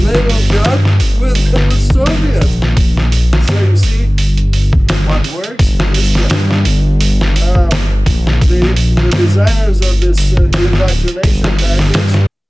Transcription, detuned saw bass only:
0.00 0.62 G1 loud
0.65 1.02 G2 medium
1.00 2.38 G1 medium
2.42 3.44 A#1 medium
3.48 3.84 G2 medium
3.83 5.21 G1 medium
5.59 6.27 G1 loud
6.30 6.66 G2 medium
6.65 8.03 G1 medium
8.06 9.09 A#1 medium
9.12 9.49 G2 medium
9.47 10.17 G1 medium
10.18 10.90 G1 medium
10.88 11.06 D1 medium
11.23 11.91 G1 medium
11.94 12.27 G2 medium

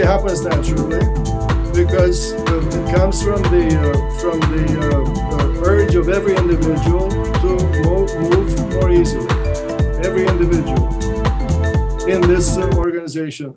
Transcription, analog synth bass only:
0.03 0.14 A1 loud
0.52 0.63 A1 medium
0.67 0.83 G1 loud
0.91 0.98 A1 medium
1.25 1.36 A1 medium
1.40 1.70 A1 medium
1.74 1.93 E2 medium
1.99 2.09 A1 loud
2.48 2.58 A1 medium
2.61 2.78 G1 loud
2.86 2.93 A1 medium
3.20 3.31 A1 medium
3.35 3.65 A1 medium
3.69 3.88 E2 medium
3.94 4.04 A1 loud
4.43 4.53 A1 medium
4.57 4.73 G1 medium
4.81 4.88 A1 medium
5.16 5.26 A1 medium
5.30 5.60 A1 medium
5.64 5.83 E2 medium
5.89 5.99 A1 loud
6.37 6.48 A1 medium
6.52 6.68 G1 loud
6.77 6.84 A1 medium
7.11 7.21 A1 medium
7.25 7.55 A1 medium
7.59 7.78 E2 medium
7.84 7.94 A1 loud
8.33 8.43 A1 medium
8.47 8.63 G1 loud
8.71 9.07 A1 medium
9.06 9.16 E1 medium
9.44 9.52 E2 medium
9.79 9.89 A1 medium
10.28 10.38 A1 medium
10.42 10.58 G1 loud
10.67 10.74 A1 medium
11.01 11.11 A1 medium
11.16 11.45 A1 medium
11.50 11.69 E2 medium
11.74 11.85 A1 medium
12.23 12.33 A1 medium
12.38 12.54 G1 medium
12.62 12.69 A1 medium

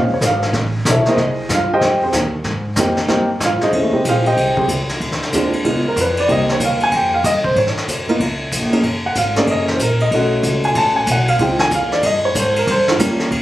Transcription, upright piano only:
0.00 0.11 F5 medium
0.14 0.23 C#5 medium
0.26 0.53 F5 medium
0.91 1.08 E4 medium
0.91 1.08 A4 medium
0.91 1.08 C#5 medium
0.91 1.08 E5 medium
1.07 1.17 A#3 medium
1.07 1.17 C4 medium
1.07 1.17 D#4 medium
1.07 1.48 G#4 medium
1.07 1.17 A#4 medium
1.07 1.48 C5 medium
1.07 1.48 D#5 medium
1.54 1.72 F4 medium
1.54 1.71 F5 loud
1.73 2.01 G4 medium
1.73 2.01 C5 medium
1.73 2.02 D#5 medium
1.73 2.01 G5 medium
2.03 2.14 C4 medium
2.03 2.14 G4 medium
2.03 2.14 G#4 soft
2.03 2.13 C5 medium
2.78 2.96 A#3 medium
2.78 2.96 C4 medium
2.78 2.96 D#4 medium
2.78 2.96 G4 medium
3.08 3.27 A#3 medium
3.08 3.27 C4 medium
3.08 3.27 D#4 medium
3.08 3.27 G4 medium
3.44 3.63 F4 medium
3.44 3.62 F5 medium
3.63 3.91 D#4 medium
3.63 3.72 G#4 medium
3.63 4.03 C5 medium
3.63 4.03 D#5 medium
3.73 3.91 A3 medium
3.73 3.91 C#4 soft
3.73 3.91 E4 medium
3.93 4.62 G#3 medium
3.93 4.57 C4 medium
3.93 4.61 D#4 medium
3.93 4.26 G4 medium
4.09 4.27 F4 medium
4.09 4.27 G#4 medium
4.09 4.26 C5 medium
4.09 4.27 F5 medium
4.27 4.56 G4 medium
4.27 4.56 C5 medium
4.27 4.56 D#5 medium
4.27 4.56 G5 medium
4.58 4.65 C4 medium
4.58 4.65 G4 medium
4.58 4.65 G#4 medium
4.58 4.65 C5 medium
5.34 5.52 G#3 medium
5.34 5.52 C4 medium
5.34 5.52 D4 medium
5.34 5.52 F4 medium
5.65 5.83 G#3 medium
5.65 5.83 B3 medium
5.65 5.83 D#4 medium
5.65 5.83 F4 medium
5.88 5.98 A#4 medium
6.01 6.19 B4 medium
6.20 6.30 D5 medium
6.27 7.17 A#3 medium
6.27 7.17 C4 soft
6.27 7.17 D#4 medium
6.27 7.17 G4 medium
6.32 6.50 D#5 medium
6.52 6.62 C#5 medium
6.65 6.82 F5 medium
6.83 6.93 G#5 loud
6.97 7.14 G5 medium
7.14 7.25 F5 medium
7.26 7.45 D#5 medium
7.44 7.55 C5 medium
7.58 8.17 C#5 medium
8.08 8.19 A#3 medium
8.08 8.19 B3 medium
8.08 8.19 D#4 medium
8.08 8.19 F4 medium
8.72 8.83 A#3 medium
8.72 8.83 C#4 medium
8.72 8.83 D#4 medium
8.72 8.83 G#4 medium
9.06 9.16 F#5 medium
9.17 9.36 F5 medium
9.37 9.78 A#3 medium
9.37 9.78 C#4 medium
9.37 9.78 D#4 medium
9.37 9.78 G#4 medium
9.37 9.48 D5 medium
9.51 9.69 D#5 loud
9.71 9.81 C5 medium
9.82 10.01 A#4 medium
10.02 10.31 D#5 medium
10.13 11.02 A3 medium
10.13 11.02 C#4 medium
10.13 11.02 D#4 medium
10.13 11.02 F#4 medium
10.65 10.76 G#5 medium
10.77 10.96 A5 loud
10.96 11.07 G#5 medium
11.11 11.29 F#5 medium
11.29 11.39 F5 medium
11.40 12.29 G#3 medium
11.40 12.29 C4 medium
11.40 12.29 D#4 medium
11.40 12.29 F4 medium
11.40 11.61 G5 medium
11.60 11.71 G#5 loud
11.75 11.93 F5 medium
11.92 12.03 D5 medium
12.06 12.25 D#5 medium
12.25 12.36 C#5 medium
12.39 12.57 C5 medium
12.59 12.68 A#4 medium
12.71 12.89 C5 medium
12.90 12.96 F4 medium
12.99 13.31 G3 medium
12.99 13.31 A#3 medium
12.99 13.31 C#4 medium
12.99 13.31 F4 medium

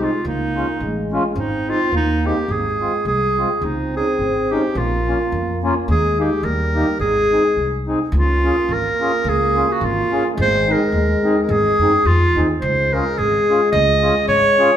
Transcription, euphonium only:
0.00 0.22 G#3 medium
0.25 0.77 A#3 medium
0.81 1.37 G#3 medium
1.36 1.93 C4 medium
1.92 2.48 A#3 loud
2.49 3.33 G#3 medium
3.63 4.78 C4 loud
4.77 5.90 A#3 medium
5.89 6.46 G#3 medium
6.45 7.00 G3 medium
7.00 7.84 G#3 medium
8.11 10.36 A#3 loud
10.35 12.35 G#3 loud
12.63 14.76 G#3 medium

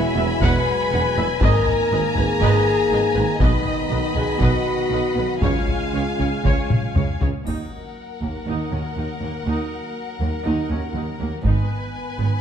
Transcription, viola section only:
0.17 0.25 B4 medium
0.17 0.25 E5 medium
0.42 0.66 B4 medium
0.42 0.66 F#5 medium
0.92 1.00 B4 medium
0.92 1.00 F#5 medium
1.18 1.27 B4 medium
1.18 1.26 E5 medium
1.43 1.66 B4 medium
1.43 1.66 D#5 medium
1.92 2.01 B4 medium
1.92 2.00 D#5 medium
2.16 2.24 B4 medium
2.41 2.65 B4 medium
2.41 2.65 D#5 medium
2.92 3.00 B4 medium
2.92 3.00 D#5 medium
3.16 3.24 B4 medium
3.41 3.65 B4 medium
3.41 3.65 D#5 medium
3.90 3.98 B4 soft
3.90 3.99 D#5 medium
4.16 4.24 B4 medium
4.41 4.64 B4 medium
4.41 4.64 D#5 medium
4.93 5.01 B4 medium
4.93 5.01 D#5 medium
5.17 5.25 B4 soft
5.43 5.67 C#5 medium
5.94 6.02 C#5 soft
6.19 6.27 G#4 soft
6.19 6.27 C#5 soft
6.46 6.69 C#5 medium
6.95 7.04 C#5 soft
7.21 7.29 G#4 soft
7.21 7.29 C#5 soft
7.47 7.70 D#4 soft
8.22 8.30 A#3 soft
8.47 8.70 D#4 soft
8.72 8.80 C#4 soft
8.97 9.05 D#4 soft
9.23 9.31 A#3 soft
9.47 9.69 D#4 soft
10.21 10.29 A#3 soft
10.45 10.68 D#4 medium
10.70 10.78 C#4 soft
10.96 11.04 D#4 soft
11.20 11.28 A#3 soft
11.45 11.68 D#4 soft
12.18 12.26 B3 soft

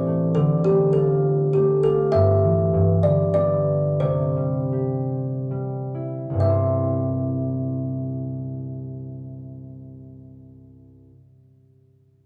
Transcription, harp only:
0.00 0.43 A2 medium
0.00 0.42 E3 soft
0.00 2.16 C4 soft
0.00 0.55 E4 soft
0.07 0.66 A3 soft
0.36 2.20 D3 medium
0.67 1.54 A3 soft
0.97 1.84 F4 soft
1.55 4.88 A3 soft
1.85 2.50 F4 soft
2.14 2.72 G2 medium
2.44 2.80 E3 soft
2.74 4.07 G2 medium
3.05 4.07 D3 soft
3.35 4.08 B3 soft
4.02 6.36 C3 medium
4.36 5.50 G3 soft
4.72 7.08 G4 soft
5.51 6.40 G3 soft
5.95 6.45 E4 soft
6.30 11.08 C2 soft
6.30 11.12 G2 soft
6.38 11.16 C3 soft
6.38 11.20 G3 soft
6.45 11.23 E4 soft
6.49 11.28 C5 soft

